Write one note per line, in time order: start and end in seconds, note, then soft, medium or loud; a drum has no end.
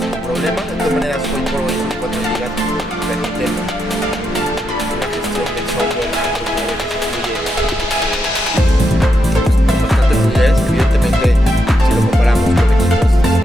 0.00 0.18 F2 medium
0.00 4.98 F3 medium
0.00 3.20 A3 medium
0.00 1.42 C4 medium
0.00 0.11 A4 medium
0.00 snare medium
0.00 closed hi-hat medium
0.00 riser medium
0.13 0.22 A3 medium
0.13 0.37 E5 medium
0.13 0.37 G5 medium
0.13 kick loud
0.13 closed hi-hat medium
0.24 0.34 A4 medium
0.24 closed hi-hat medium
0.35 0.51 F2 medium
0.35 0.42 A3 medium
0.35 snare medium
0.35 open hi-hat medium
0.46 0.53 A4 medium
0.46 0.71 E5 medium
0.46 0.71 G5 medium
0.46 closed hi-hat medium
0.57 0.64 A3 medium
0.57 kick loud
0.57 snare medium
0.57 closed hi-hat medium
0.68 0.75 F4 medium
0.68 closed hi-hat medium
0.80 0.95 F2 medium
0.80 0.83 A4 medium
0.80 1.04 A4 medium
0.80 1.04 F5 loud
0.80 open hi-hat loud
0.91 0.97 C4 loud
0.91 closed hi-hat medium
1.02 1.11 F4 loud
1.02 kick loud
1.02 closed hi-hat medium
1.13 1.19 A3 medium
1.13 1.37 C5 medium
1.13 1.37 E5 medium
1.13 closed hi-hat medium
1.24 1.40 F1 medium
1.24 1.34 A3 medium
1.24 snare medium
1.24 open hi-hat medium
1.35 1.42 C4 loud
1.35 closed hi-hat medium
1.46 1.53 A3 medium
1.46 4.98 D4 medium
1.46 1.79 F5 medium
1.46 1.79 A5 loud
1.46 kick loud
1.46 snare medium
1.46 closed hi-hat medium
1.46 shaker soft
1.57 1.64 F4 medium
1.57 closed hi-hat medium
1.57 shaker soft
1.68 1.76 D2 loud
1.68 1.72 A3 loud
1.68 snare medium
1.68 open hi-hat loud
1.68 shaker medium
1.80 1.95 D2 loud
1.80 1.89 A4 medium
1.80 closed hi-hat medium
1.80 shaker soft
1.91 2.00 A3 medium
1.91 2.15 F5 medium
1.91 2.15 A5 medium
1.91 kick loud
1.91 snare medium
1.91 closed hi-hat medium
1.91 shaker soft
2.02 2.11 A4 medium
2.02 closed hi-hat medium
2.02 shaker soft
2.13 2.29 D2 medium
2.13 2.19 A3 medium
2.13 snare medium
2.13 open hi-hat medium
2.13 shaker medium
2.24 2.30 A4 medium
2.24 2.48 F5 medium
2.24 2.48 A5 medium
2.24 closed hi-hat medium
2.24 shaker soft
2.35 2.42 A3 medium
2.35 kick loud
2.35 snare medium
2.35 closed hi-hat medium
2.35 shaker soft
2.46 2.53 F4 medium
2.46 closed hi-hat medium
2.57 2.73 D2 medium
2.57 2.61 A3 loud
2.57 2.82 A5 medium
2.57 2.82 C6 loud
2.57 snare medium
2.57 open hi-hat loud
2.57 shaker medium
2.69 2.78 A4 medium
2.69 closed hi-hat medium
2.69 shaker soft
2.80 2.83 A4 medium
2.80 kick loud
2.80 snare medium
2.80 closed hi-hat medium
2.80 shaker soft
2.91 2.97 F4 medium
2.91 3.15 F5 medium
2.91 3.15 D6 medium
2.91 closed hi-hat medium
3.02 3.18 D1 loud
3.02 3.08 A3 medium
3.02 snare medium
3.02 open hi-hat medium
3.02 shaker medium
3.13 3.19 A4 medium
3.13 closed hi-hat medium
3.13 shaker soft
3.24 5.00 G3 medium
3.24 3.30 A3 medium
3.24 3.56 D5 medium
3.24 3.56 F5 loud
3.24 kick loud
3.24 snare medium
3.24 closed hi-hat medium
3.24 shaker soft
3.35 3.42 F4 medium
3.35 closed hi-hat medium
3.35 shaker soft
3.46 3.54 D2 loud
3.46 3.50 A3 loud
3.46 snare medium
3.46 open hi-hat loud
3.46 shaker medium
3.57 3.73 D2 loud
3.57 3.67 A4 medium
3.57 closed hi-hat medium
3.57 shaker soft
3.69 3.78 A3 medium
3.69 3.93 D5 medium
3.69 3.93 F5 medium
3.69 kick loud
3.69 snare medium
3.69 closed hi-hat medium
3.69 shaker soft
3.80 3.89 A4 medium
3.80 closed hi-hat medium
3.80 shaker soft
3.91 4.07 D2 medium
3.91 3.97 A3 medium
3.91 snare medium
3.91 open hi-hat medium
3.91 shaker medium
4.02 4.08 A4 medium
4.02 4.26 D5 medium
4.02 4.26 F5 medium
4.02 closed hi-hat medium
4.02 shaker soft
4.13 4.19 A3 medium
4.13 kick loud
4.13 snare medium
4.13 closed hi-hat medium
4.13 shaker soft
4.24 4.30 F4 medium
4.24 closed hi-hat medium
4.35 4.51 D2 medium
4.35 4.39 A3 loud
4.35 4.59 F5 medium
4.35 4.59 A5 loud
4.35 snare medium
4.35 open hi-hat loud
4.35 shaker medium
4.46 4.56 A4 medium
4.46 closed hi-hat medium
4.46 shaker soft
4.57 4.61 A4 medium
4.57 kick loud
4.57 snare medium
4.57 closed hi-hat medium
4.57 shaker soft
4.69 4.75 F4 medium
4.69 4.93 D5 medium
4.69 4.93 B5 medium
4.69 closed hi-hat medium
4.80 4.95 D1 loud
4.80 4.86 A3 medium
4.80 snare medium
4.80 open hi-hat medium
4.80 shaker medium
4.91 4.97 A4 medium
4.91 closed hi-hat medium
4.91 shaker soft
5.02 8.54 E3 medium
5.02 8.54 G#3 medium
5.02 5.08 G#3 medium
5.02 8.54 B3 medium
5.02 5.34 G#4 medium
5.02 5.34 E5 loud
5.02 kick loud
5.02 snare medium
5.02 closed hi-hat medium
5.02 shaker soft
5.13 5.19 E4 medium
5.13 snare medium
5.13 closed hi-hat medium
5.13 shaker soft
5.24 5.32 E2 loud
5.24 5.28 G#3 loud
5.24 snare loud
5.24 open hi-hat loud
5.24 shaker medium
5.35 5.51 E2 loud
5.35 5.45 G#4 medium
5.35 snare medium
5.35 closed hi-hat medium
5.35 shaker soft
5.46 5.56 G#3 medium
5.46 5.71 G#4 medium
5.46 5.71 E5 medium
5.46 kick loud
5.46 snare medium
5.46 closed hi-hat medium
5.46 shaker soft
5.57 5.67 G#4 medium
5.57 snare medium
5.57 closed hi-hat medium
5.57 shaker soft
5.68 5.84 E2 medium
5.68 5.75 G#3 medium
5.68 snare medium
5.68 open hi-hat medium
5.68 shaker medium
5.80 5.86 G#4 medium
5.80 6.04 G#4 medium
5.80 6.04 E5 medium
5.80 snare medium
5.80 closed hi-hat medium
5.80 shaker soft
5.91 5.97 G#3 medium
5.91 kick loud
5.91 snare loud
5.91 closed hi-hat medium
5.91 shaker soft
6.02 6.08 E4 medium
6.02 snare medium
6.02 closed hi-hat medium
6.13 6.29 E2 medium
6.13 6.17 G#3 loud
6.13 6.37 E5 medium
6.13 6.37 G#5 loud
6.13 snare medium
6.13 open hi-hat loud
6.13 shaker medium
6.24 6.34 G#4 medium
6.24 snare medium
6.24 closed hi-hat medium
6.24 shaker soft
6.35 6.39 G#4 medium
6.35 kick loud
6.35 snare loud
6.35 closed hi-hat medium
6.35 shaker soft
6.46 6.53 E4 medium
6.46 6.71 E5 medium
6.46 6.71 G#5 medium
6.46 snare medium
6.46 closed hi-hat medium
6.57 6.64 G#3 medium
6.57 snare loud
6.57 open hi-hat medium
6.57 shaker medium
6.68 6.75 G#4 medium
6.68 snare medium
6.68 closed hi-hat medium
6.68 shaker soft
6.80 6.86 G#3 medium
6.80 7.12 G#4 medium
6.80 7.12 E5 loud
6.80 kick loud
6.80 snare loud
6.80 closed hi-hat medium
6.80 shaker soft
6.91 6.97 E4 medium
6.91 snare medium
6.91 closed hi-hat medium
6.91 shaker soft
7.02 7.10 E2 loud
7.02 7.06 G#3 loud
7.02 snare loud
7.02 open hi-hat loud
7.02 shaker medium
7.13 7.29 E2 loud
7.13 7.23 G#4 medium
7.13 snare loud
7.13 closed hi-hat medium
7.13 shaker soft
7.24 7.34 G#3 medium
7.24 7.48 G#4 medium
7.24 7.48 E5 medium
7.24 kick loud
7.24 snare loud
7.24 closed hi-hat medium
7.24 shaker soft
7.35 7.45 G#4 medium
7.35 snare medium
7.35 closed hi-hat medium
7.35 shaker soft
7.46 7.62 E2 medium
7.46 7.53 G#3 medium
7.46 snare loud
7.46 open hi-hat medium
7.46 shaker medium
7.57 7.82 G#4 medium
7.57 7.64 G#4 medium
7.57 7.82 E5 loud
7.57 snare medium
7.57 closed hi-hat medium
7.57 shaker soft
7.68 7.75 G#3 medium
7.68 kick loud
7.68 snare loud
7.68 closed hi-hat medium
7.68 reverse cymbal medium
7.68 shaker soft
7.80 7.86 E4 medium
7.80 snare medium
7.80 closed hi-hat medium
7.80 shaker soft
7.91 8.07 E2 medium
7.91 8.15 E5 medium
7.91 7.97 G#5 medium
7.91 8.15 G#5 loud
7.91 snare loud
7.91 open hi-hat loud
7.91 shaker medium
8.02 8.06 E4 medium
8.02 snare loud
8.02 closed hi-hat medium
8.02 shaker soft
8.13 8.19 G#3 medium
8.13 kick loud
8.13 snare loud
8.13 closed hi-hat medium
8.13 shaker soft
8.24 8.30 B4 loud
8.24 8.48 E5 medium
8.24 8.48 G#5 medium
8.24 snare medium
8.24 closed hi-hat medium
8.24 shaker soft
8.35 8.51 E2 loud
8.35 8.42 G#3 medium
8.35 snare loud
8.35 open hi-hat medium
8.35 shaker medium
8.46 8.56 E4 medium
8.46 snare medium
8.46 closed hi-hat medium
8.46 shaker soft
8.57 8.64 G3 medium
8.57 12.09 G3 medium
8.57 13.43 A3 medium
8.57 13.43 C4 medium
8.57 8.90 A4 medium
8.57 8.90 C5 loud
8.57 kick loud
8.57 closed hi-hat medium
8.57 crash loud
8.57 impact medium
8.57 shaker soft
8.68 8.75 C4 medium
8.68 closed hi-hat medium
8.68 shaker soft
8.80 8.88 A1 loud
8.80 8.83 G3 loud
8.80 open hi-hat loud
8.80 shaker medium
8.91 9.07 A1 medium
8.91 9.00 E4 medium
8.91 closed hi-hat medium
8.91 shaker soft
9.02 9.26 A4 medium
9.02 9.26 C5 medium
9.02 kick loud
9.02 clap loud
9.02 closed hi-hat medium
9.02 shaker soft
9.13 9.23 E4 medium
9.13 closed hi-hat medium
9.13 shaker soft
9.24 9.40 A1 medium
9.24 9.30 G3 medium
9.24 open hi-hat loud
9.24 shaker medium
9.35 9.42 E4 medium
9.35 9.59 A4 medium
9.35 9.59 C5 medium
9.35 closed hi-hat medium
9.35 shaker soft
9.46 9.53 G3 medium
9.46 kick loud
9.46 closed hi-hat medium
9.46 shaker soft
9.57 9.64 C4 medium
9.57 closed hi-hat medium
9.68 9.84 A1 medium
9.68 9.72 G3 loud
9.68 9.93 C5 medium
9.68 9.93 E5 loud
9.68 9.93 E5 medium
9.68 cross-stick medium
9.68 open hi-hat loud
9.68 shaker medium
9.80 9.89 E4 medium
9.80 closed hi-hat medium
9.80 shaker soft
9.91 kick loud
9.91 clap loud
9.91 closed hi-hat medium
9.91 shaker soft
10.02 10.08 C4 medium
10.02 10.26 C5 medium
10.02 10.26 E5 medium
10.02 closed hi-hat medium
10.13 10.29 A2 loud
10.13 10.19 G3 medium
10.13 open hi-hat loud
10.13 shaker medium
10.24 10.31 E4 medium
10.24 closed hi-hat medium
10.24 shaker soft
10.35 10.42 G3 medium
10.35 10.68 C5 medium
10.35 10.67 E5 loud
10.35 10.68 E5 loud
10.35 kick loud
10.35 closed hi-hat medium
10.35 shaker soft
10.46 10.53 C4 medium
10.46 closed hi-hat medium
10.46 shaker soft
10.57 10.65 A1 loud
10.57 10.61 G3 loud
10.57 open hi-hat loud
10.57 shaker medium
10.69 10.84 A1 loud
10.69 10.78 E4 medium
10.69 closed hi-hat medium
10.69 shaker soft
10.80 10.89 G3 medium
10.80 11.04 C5 medium
10.80 11.04 E5 medium
10.80 kick loud
10.80 clap loud
10.80 closed hi-hat medium
10.80 shaker soft
10.91 11.00 E4 medium
10.91 closed hi-hat medium
10.91 shaker soft
11.02 11.18 A1 medium
11.02 11.08 G3 medium
11.02 open hi-hat loud
11.02 shaker medium
11.13 11.19 E4 medium
11.13 11.37 C5 medium
11.13 11.37 E5 loud
11.13 11.37 E5 medium
11.13 closed hi-hat medium
11.13 shaker soft
11.24 11.30 G3 medium
11.24 kick loud
11.24 closed hi-hat medium
11.24 shaker soft
11.35 11.42 C4 medium
11.35 closed hi-hat medium
11.46 11.62 A1 medium
11.46 11.50 G3 loud
11.46 11.71 E5 medium
11.46 11.70 G5 medium
11.46 11.71 G5 medium
11.46 open hi-hat loud
11.46 shaker medium
11.57 11.67 E4 medium
11.57 closed hi-hat medium
11.57 shaker soft
11.69 11.72 E4 medium
11.69 kick loud
11.69 clap loud
11.69 closed hi-hat medium
11.69 shaker soft
11.80 11.86 C4 medium
11.80 12.04 C5 medium
11.80 12.04 A5 medium
11.80 closed hi-hat medium
11.91 12.07 A2 loud
11.91 11.97 G3 medium
11.91 open hi-hat loud
11.91 shaker medium
12.02 12.08 E4 medium
12.02 closed hi-hat medium
12.02 shaker soft
12.13 13.43 F3 medium
12.13 12.19 A3 medium
12.13 12.45 A4 medium
12.13 12.45 F5 loud
12.13 kick loud
12.13 closed hi-hat medium
12.13 shaker soft
12.24 12.31 F4 medium
12.24 closed hi-hat medium
12.24 shaker soft
12.35 12.43 F2 loud
12.35 12.39 A3 loud
12.35 open hi-hat loud
12.35 shaker medium
12.46 12.62 F2 loud
12.46 12.56 A4 medium
12.46 closed hi-hat medium
12.46 shaker soft
12.57 12.67 A3 medium
12.57 12.82 A4 medium
12.57 12.82 F5 medium
12.57 kick loud
12.57 clap loud
12.57 closed hi-hat medium
12.57 shaker soft
12.69 12.78 A4 medium
12.69 closed hi-hat medium
12.69 shaker soft
12.80 12.95 F2 medium
12.80 12.86 A3 medium
12.80 open hi-hat loud
12.80 shaker medium
12.91 12.97 A4 medium
12.91 13.15 A4 medium
12.91 13.15 F5 medium
12.91 closed hi-hat medium
12.91 shaker soft
13.02 13.08 A3 medium
13.02 kick loud
13.02 closed hi-hat medium
13.02 shaker soft
13.13 13.19 F4 medium
13.13 closed hi-hat soft
13.24 13.40 F2 medium
13.24 13.28 A3 loud
13.24 13.43 F5 medium
13.24 13.43 A5 medium
13.24 13.43 A5 loud
13.24 cross-stick medium
13.24 open hi-hat loud
13.24 shaker medium
13.35 13.43 A4 medium
13.35 closed hi-hat medium
13.35 shaker soft